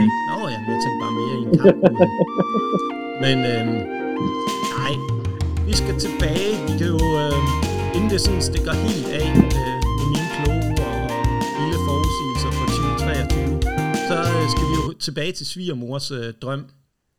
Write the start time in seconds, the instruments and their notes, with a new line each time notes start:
Already playing: tine electric piano A#3 D#4 F4 G4 C5
0.06 flute A#5
0.37 flute A5
0.67 tine electric piano A#3 D4 F4 G4 A#4, flute A#5
1.00 flute C6
1.15 tine electric piano A3 D4 F4 G4 A#4
1.45 tine electric piano A3 D4 F4 G4 C5
1.63 flute A5
1.94 flute A#5
2.27 flute D6
2.57 tine electric piano C4 D4 F4 G#4 A#4
2.90 flute F5
3.20 tine electric piano C4 D#4 F4 G4 A#4
3.66 tine electric piano C4 D#4 F4 G4 A#4
3.85 flute G5
3.99 tine electric piano C4 D#4 F4 G4 A#4
4.16 flute C6
4.47 snare
4.63 snare
4.78 high tom
4.93 high tom
5.09 mid tom
5.25 mid tom
5.41 floor tom
5.57 floor tom
5.73 fingered electric bass C2, tine electric piano C4 D4 D#4 G4 A#4, clean electric guitar C4 D#4 A#4, kick, closed hi-hat
5.88 muted clean electric guitar stroke, closed hi-hat
6.04 clean electric guitar C4 D#4 A#4, closed hi-hat
6.20 fingered electric bass C3, tine electric piano C4 D4 D#4 G4 A#4, clean electric guitar C4 D#4 A#4, kick, snare, closed hi-hat
6.36 muted clean electric guitar stroke, snare
6.51 tine electric piano C4 D4 D#4 G4 A#4, clean electric guitar C4 D#4 A#4, snare, closed hi-hat
6.68 fingered electric bass G2, flute A5, muted clean electric guitar stroke, closed hi-hat
6.83 muted clean electric guitar stroke, closed hi-hat
6.99 flute A#5, muted clean electric guitar stroke, kick, closed hi-hat
7.14 muted clean electric guitar stroke, closed hi-hat
7.30 fingered electric bass D#2, clean electric guitar C4 D#4 A#4, flute C6, closed hi-hat
7.47 clean electric guitar C4 D#4 A#4, snare, closed hi-hat
7.62 fingered electric bass F#1, tine electric piano C#4 E4 F#4 G#4 A#4, flute G#5, snare
7.78 clean electric guitar E4 G#4 A#4, closed hi-hat
7.94 fingered electric bass F#1, clean electric guitar E4 G#4 C5, closed hi-hat
8.09 muted clean electric guitar stroke, closed hi-hat
8.24 fingered electric bass F1, tine electric piano C4 D#4 F4 G4 A#4, clean electric guitar D#4 F4 A#4, kick, closed hi-hat
8.41 muted clean electric guitar stroke, closed hi-hat
8.57 muted clean electric guitar stroke, kick, closed hi-hat
8.72 fingered electric bass F2, tine electric piano C4 D#4 F4 G4 A#4, clean electric guitar D#4 F4 A#4, snare, closed hi-hat
8.88 muted clean electric guitar stroke, snare
9.03 tine electric piano C4 D#4 F4 G4 A#4, muted clean electric guitar stroke, snare, closed hi-hat
9.19 fingered electric bass C2, clean electric guitar D#4 F4 A#4, closed hi-hat
9.24 flute A5
9.35 clean electric guitar D#4 F4 C5, closed hi-hat
9.50 flute A#5, muted clean electric guitar stroke, kick, closed hi-hat
9.66 muted clean electric guitar stroke, closed hi-hat
9.82 fingered electric bass A1, flute C6, kick, closed hi-hat
9.98 muted clean electric guitar stroke, snare, closed hi-hat
10.15 flute A5, muted clean electric guitar stroke, snare
10.29 clean electric guitar D#4 F4 A#4, closed hi-hat
10.45 fingered electric bass A1, flute F5, muted clean electric guitar stroke, kick, closed hi-hat
10.62 muted clean electric guitar stroke, closed hi-hat
10.70 flute A5
10.77 fingered electric bass A#1, tine electric piano C4 D4 F4 G4 A#4, clean electric guitar D4 G4 C5, flute G5, kick, closed hi-hat
10.93 muted clean electric guitar stroke, closed hi-hat
11.09 clean electric guitar D4 G4 C5, flute A#5, closed hi-hat
11.24 fingered electric bass A#2, tine electric piano C4 D4 F4 G4 A#4, clean electric guitar D4 G4 C5, kick, closed hi-hat
11.40 muted clean electric guitar stroke, snare
11.55 tine electric piano C4 D4 F4 G4 A#4, clean electric guitar D4 G4 C5
11.72 fingered electric bass F2, flute C6, muted clean electric guitar stroke, closed hi-hat
11.88 muted clean electric guitar stroke, closed hi-hat
12.03 muted clean electric guitar stroke, kick, closed hi-hat
12.19 muted clean electric guitar stroke, closed hi-hat
12.35 fingered electric bass D2, clean electric guitar D4 G4 C5, closed hi-hat
12.51 clean electric guitar D4 G4 C5, flute C6, snare, closed hi-hat
12.67 fingered electric bass A#1, tine electric piano C4 D4 F4 G#4 A#4, flute D6, muted clean electric guitar stroke, snare
12.83 clean electric guitar A#3 D4 G#4, closed hi-hat
12.98 fingered electric bass D2, clean electric guitar A#3 D4 A#4, flute F5, closed hi-hat
13.14 muted clean electric guitar stroke, closed hi-hat
13.29 fingered electric bass D#2, tine electric piano C4 D#4 F4 G4 A#4, clean electric guitar C4 F4 G4, kick, closed hi-hat
13.46 muted clean electric guitar stroke, closed hi-hat
13.62 flute G5, muted clean electric guitar stroke, kick, closed hi-hat
13.76 fingered electric bass D#3, tine electric piano C4 D#4 F4 G4 A#4, clean electric guitar C4 F4 G4, closed hi-hat
13.94 muted clean electric guitar stroke, snare
14.08 tine electric piano C4 D#4 F4 G4 A#4, muted clean electric guitar stroke
14.25 fingered electric bass A#2, clean electric guitar C4 F4 G4, flute C6, closed hi-hat
14.41 clean electric guitar C4 F4 A4, closed hi-hat
14.56 fingered electric bass C2, tine electric piano C4 D4 D#4 G4 A#4, kick, snare
14.73 muted clean electric guitar stroke, snare